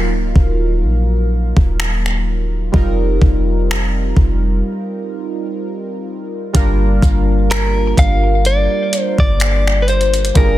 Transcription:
Already playing: 808-style bass D#1, synth keys F#3 A#3 D#4 F4 A#4 F5
0.14 808-style bass D1
0.36 808-style bass D#1, kick
0.83 808-style bass A#1
1.57 808-style bass D#1, kick
1.80 finger snap
2.06 finger snap
2.72 808-style bass F1, synth keys G3 C4 D#4 F4 A#4, kick
3.22 808-style bass F1, kick
3.71 finger snap
4.17 808-style bass F1, kick
6.53 808-style bass G1, synth keys G3 A#3 D4 F4 A#4, kick, closed hi-hat
7.02 808-style bass G1, synth pluck F5, kick, closed hi-hat
7.51 clean electric guitar A#4, finger snap, closed hi-hat
7.97 808-style bass G1, clean electric guitar F5, kick, closed hi-hat
8.45 clean electric guitar D5, closed hi-hat
8.93 closed hi-hat
9.02 clean electric guitar C5
9.18 808-style bass G1, clean electric guitar D5, kick
9.40 finger snap, closed hi-hat
9.67 finger snap
9.82 clean electric guitar B4
9.88 synth pluck C5, clean electric guitar C5, closed hi-hat
10.01 closed hi-hat
10.14 closed hi-hat
10.25 closed hi-hat
10.34 808-style bass G1, synth keys G3 A#3 D4 F4 G#4, clean electric guitar A#4, kick, closed hi-hat
10.44 synth keys A#4

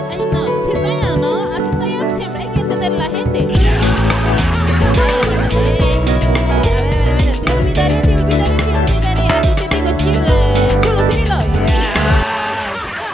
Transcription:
Already playing: analog synth pad D3 F#3 E4 C#5
0.19 nylon-string guitar A4
0.31 tine electric piano D3 D4 F#4 C#5 E5, high conga
0.46 kalimba F#4, nylon-string guitar B4
0.72 tine electric piano D3 D4 F#4 C#5 E5, nylon-string guitar C#5, high conga
0.88 high bongo
1.02 nylon-string guitar B4, kalimba D5, low conga
1.15 tine electric piano G3 D4 F#4 A4 B4, high conga
1.24 nylon-string guitar B4
1.30 analog synth pad B2 G3 A4 F#5, kalimba F#4, nylon-string guitar A4
1.44 high bongo
1.57 tine electric piano G3 D4 F#4 A4 B4, high bongo
1.73 high conga
1.86 kalimba G4
1.99 tine electric piano G3 D4 F#4 A4 E5, high bongo
2.55 tine electric piano G3 D4 F#4 A4 B4, high conga
2.69 tine electric piano G3 D4 F#4 A4 D5, kalimba B4, high bongo
2.83 tine electric piano G3 D4 F#4 A4 B4
2.98 high conga
3.12 tine electric piano G3 D4 F#4 A4 B4
3.26 kalimba F#4, low conga
3.40 high conga
3.55 fingered electric bass A1, analog synth pad B2 A3 C#4 G#4, nylon-string guitar G#4, kick, shaker
3.69 shaker
3.81 tine electric piano A3 E4 G#4 B4 C#5, open hi-hat
3.96 fingered electric bass A1, shaker
4.10 cross-stick, shaker
4.23 tine electric piano A3 E4 G#4 B4 F#5, shaker
4.38 fingered electric bass E2, kick, open hi-hat
4.52 shaker
4.67 nylon-string guitar C#5, shaker
4.79 fingered electric bass A1, tine electric piano A3 E4 G#4 B4 C#5, shaker
4.94 nylon-string guitar B4, kick, open hi-hat
5.09 cross-stick, shaker
5.21 fingered electric bass A1, tine electric piano A3 E4 G#4 B4 C#5, nylon-string guitar A4, cross-stick, shaker
5.37 shaker
5.51 fingered electric bass A1, nylon-string guitar B4, open hi-hat
5.64 tine electric piano B3 F#4 A#4 C#5 D#5, shaker
5.78 fingered electric bass B1, analog synth pad C#3 B3 D#4 A#4, nylon-string guitar C#5, kick, shaker
5.93 shaker
6.06 tine electric piano B3 F#4 A#4 C#5 D#5, open hi-hat
6.21 fingered electric bass B1, shaker
6.35 cross-stick, shaker
6.48 tine electric piano B3 F#4 A#4 C#5 G#5, shaker
6.58 nylon-string guitar B4
6.63 fingered electric bass F#1, nylon-string guitar A#4, kick, open hi-hat
6.78 shaker
6.91 kick, shaker
7.04 fingered electric bass B1, tine electric piano B3 F#4 A#4 C#5 D#5, shaker
7.19 kick, open hi-hat
7.33 shaker
7.46 fingered electric bass B1, tine electric piano D3 D4 F#4 C#5 E5, cross-stick, shaker
7.50 nylon-string guitar B4
7.61 kick, shaker
7.75 fingered electric bass D2, analog synth pad D3 E4 F#4 E5, nylon-string guitar D5, open hi-hat
7.88 tine electric piano D3 D4 F#4 D5 E5, shaker
8.03 fingered electric bass D2, kick, shaker
8.17 shaker
8.30 tine electric piano D3 D4 F#4 D5 E5, open hi-hat
8.45 fingered electric bass D2, shaker
8.59 cross-stick, shaker
8.73 tine electric piano D3 D4 F#4 C#5 A5, shaker
8.87 fingered electric bass A1, kick, open hi-hat
9.02 shaker
9.15 nylon-string guitar E5, shaker
9.28 fingered electric bass D2, tine electric piano D3 D4 F#4 C#5 E5, shaker
9.43 kick, open hi-hat
9.57 cross-stick, shaker
9.71 fingered electric bass D2, tine electric piano D3 D4 F#4 C#5 E5, cross-stick, shaker
9.86 shaker
9.99 fingered electric bass D2, open hi-hat
10.13 tine electric piano G3 D4 A4 B4 E5, shaker
10.27 fingered electric bass G1, analog synth pad A3 B3 G4, nylon-string guitar B4, kick, shaker
10.42 shaker
10.54 tine electric piano G3 D4 A4 B4 F#5, open hi-hat
10.70 fingered electric bass G1, shaker
10.83 cross-stick, shaker
10.96 tine electric piano G3 D4 A4 B4 A5, shaker
11.11 fingered electric bass D2, kick, open hi-hat
11.26 shaker
11.40 kick, shaker
11.53 fingered electric bass G1, tine electric piano G3 D4 A4 B4 F#5, shaker
11.68 kick, open hi-hat
11.82 shaker
11.95 fingered electric bass D2, tine electric piano G3 D4 A4 B4 E5, cross-stick, shaker
12.09 kick, shaker

